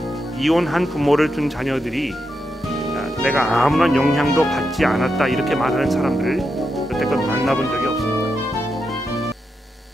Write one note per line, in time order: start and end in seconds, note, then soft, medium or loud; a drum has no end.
0.00 0.43 A#2 medium
0.00 0.33 F3 medium
0.00 0.46 F3 medium
0.00 0.34 A#3 medium
0.00 0.49 A#3 medium
0.00 0.50 D4 medium
0.00 0.22 G#4 medium
0.14 snare medium
0.23 0.27 F#4 medium
0.31 0.48 F4 medium
0.31 snare soft
0.49 0.97 D#2 medium
0.49 2.46 F#3 medium
0.49 2.47 F#3 medium
0.49 2.42 A#3 medium
0.49 2.43 A#3 medium
0.49 1.93 D#4 medium
0.49 2.46 D#4 medium
0.49 concert bass drum medium
0.49 snare medium
1.03 1.50 D#2 medium
1.03 1.53 A#3 medium
1.03 concert bass drum medium
1.03 snare medium
1.21 snare soft
1.39 snare soft
1.57 2.04 D#2 medium
1.57 2.13 F#3 soft
1.57 concert bass drum medium
1.57 snare medium
2.09 2.57 D#2 medium
2.09 2.29 A#3 medium
2.09 2.26 F5 medium
2.09 2.26 F6 medium
2.09 concert bass drum medium
2.09 snare medium
2.28 2.62 G#3 medium
2.28 2.64 D5 medium
2.28 2.61 D6 medium
2.63 3.08 D#2 medium
2.63 3.67 F#3 medium
2.63 3.67 A#3 medium
2.63 3.19 G#4 medium
2.63 3.13 D#5 medium
2.63 3.13 D#6 loud
2.63 concert bass drum medium
2.63 snare medium
2.63 crash medium
2.81 2.88 F#3 medium
2.81 2.88 A#3 medium
2.81 2.87 D#4 medium
2.99 3.05 F#3 medium
2.99 3.06 A#3 medium
2.99 3.05 D#4 medium
3.16 3.62 A#1 medium
3.16 3.69 F#4 medium
3.16 3.67 A#4 loud
3.16 3.67 A#5 medium
3.16 concert bass drum medium
3.16 snare medium
3.34 3.41 F#3 medium
3.34 3.41 A#3 medium
3.34 3.41 D#4 medium
3.34 snare medium
3.52 3.59 F#3 medium
3.52 3.59 A#3 medium
3.52 3.59 D#4 medium
3.52 snare medium
3.70 4.15 F2 loud
3.70 4.78 F3 medium
3.70 4.78 G#3 medium
3.70 4.73 F4 medium
3.70 3.88 C#5 loud
3.70 3.89 C#6 loud
3.70 concert bass drum medium
3.70 snare medium
3.87 3.94 G#3 medium
3.87 3.94 C#4 medium
3.87 3.94 G#4 medium
3.87 4.21 B4 loud
3.87 4.25 B5 medium
4.06 4.12 G#3 medium
4.06 4.13 C#4 medium
4.06 4.13 G#4 medium
4.23 4.69 F2 medium
4.23 4.42 A#4 loud
4.23 4.40 A#5 loud
4.23 concert bass drum medium
4.23 snare medium
4.40 4.48 G#3 medium
4.40 4.48 C#4 medium
4.40 4.77 G#4 loud
4.40 4.48 G#4 medium
4.40 4.74 G#5 loud
4.40 snare medium
4.60 4.66 G#3 medium
4.60 4.67 C#4 medium
4.60 4.67 G#4 medium
4.60 snare medium
4.77 5.23 F#2 loud
4.77 6.88 C#3 medium
4.77 6.88 A#3 medium
4.77 4.95 D#4 loud
4.77 6.38 F#4 loud
4.77 6.34 F#5 loud
4.77 concert bass drum loud
4.77 snare medium
4.96 5.02 A#3 medium
4.96 5.02 C#4 medium
4.96 5.05 C#4 medium
4.96 5.02 F#4 medium
5.13 5.30 A#3 medium
5.13 5.20 A#3 medium
5.13 5.20 C#4 medium
5.13 5.20 F#4 medium
5.32 5.72 C#2 loud
5.32 5.51 D#4 medium
5.32 concert bass drum medium
5.32 snare medium
5.49 5.56 A#3 medium
5.49 5.67 C#4 medium
5.49 5.56 C#4 medium
5.49 5.56 F#4 medium
5.49 snare medium
5.67 5.73 A#3 medium
5.67 5.73 C#4 medium
5.67 6.35 D#4 loud
5.67 5.73 F#4 medium
5.67 snare medium
5.85 6.30 F#2 loud
5.85 concert bass drum medium
5.85 snare medium
6.03 6.09 A#3 medium
6.03 6.09 C#4 medium
6.03 6.09 F#4 medium
6.21 6.27 A#3 medium
6.21 6.28 C#4 medium
6.21 6.28 F#4 medium
6.38 6.83 C#2 loud
6.38 6.46 C#4 loud
6.38 concert bass drum medium
6.38 snare medium
6.56 6.63 A#3 medium
6.56 6.63 C#4 medium
6.56 6.64 D#4 loud
6.56 6.63 F#4 medium
6.56 snare medium
6.73 6.81 A#3 medium
6.73 6.82 C#4 loud
6.73 6.81 C#4 medium
6.73 6.81 F#4 medium
6.73 snare medium
6.91 7.36 G#2 loud
6.91 7.95 D#3 medium
6.91 7.47 B3 loud
6.91 7.95 B3 medium
6.91 7.17 G#4 loud
6.91 6.98 G#5 loud
6.91 concert bass drum medium
6.91 snare medium
6.91 crash soft
7.11 7.17 G#3 medium
7.11 7.17 B3 medium
7.11 7.17 D#4 medium
7.18 7.23 A#4 loud
7.18 7.22 A#5 loud
7.27 7.35 G#3 medium
7.27 7.35 B3 medium
7.27 7.35 D#4 medium
7.27 7.44 B4 loud
7.27 7.44 B5 medium
7.45 7.90 D#2 medium
7.45 8.36 D#4 loud
7.45 7.63 C#5 loud
7.45 7.62 C#6 loud
7.45 concert bass drum medium
7.45 snare medium
7.62 7.70 G#3 medium
7.62 7.70 B3 medium
7.62 7.70 D#4 medium
7.62 7.98 D#5 loud
7.62 8.00 D#6 loud
7.62 snare medium
7.81 7.88 G#3 medium
7.81 7.88 B3 medium
7.81 7.88 D#4 medium
7.81 snare medium
7.98 8.44 A2 loud
7.98 9.05 F3 medium
7.98 9.06 C4 medium
7.98 8.35 D5 loud
7.98 8.37 D6 loud
7.98 concert bass drum medium
7.98 snare medium
8.17 8.23 F3 medium
8.17 8.24 C4 medium
8.17 8.24 D#4 medium
8.35 8.42 F3 medium
8.35 8.41 C4 medium
8.35 8.41 D#4 medium
8.35 8.51 C5 loud
8.35 8.52 C6 medium
8.52 8.97 A2 medium
8.52 9.03 F4 medium
8.52 8.65 A4 loud
8.52 8.78 A5 medium
8.52 concert bass drum medium
8.52 snare medium
8.70 8.77 F3 medium
8.70 8.78 C4 medium
8.70 8.77 D#4 medium
8.70 snare medium
8.80 8.88 A#4 medium
8.80 8.87 A#5 medium
8.88 8.95 F3 medium
8.88 8.95 C4 medium
8.88 8.95 D#4 medium
8.88 9.06 C5 loud
8.88 9.05 C6 medium
8.88 snare medium
9.06 9.32 A#2 medium
9.06 9.32 F3 medium
9.06 9.32 A#3 medium
9.06 9.32 D4 medium
9.06 9.32 D5 loud
9.06 9.32 D6 medium
9.06 concert bass drum medium
9.06 snare medium
9.25 9.31 F3 medium
9.25 9.31 A#3 medium
9.25 9.31 F4 medium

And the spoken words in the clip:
이혼한 부모를 둔 자녀들이 아, 내가 아무런 영향도 받지 않았다 이렇게 말하는 사람들을 여태껏 만나본 적이 없습니다.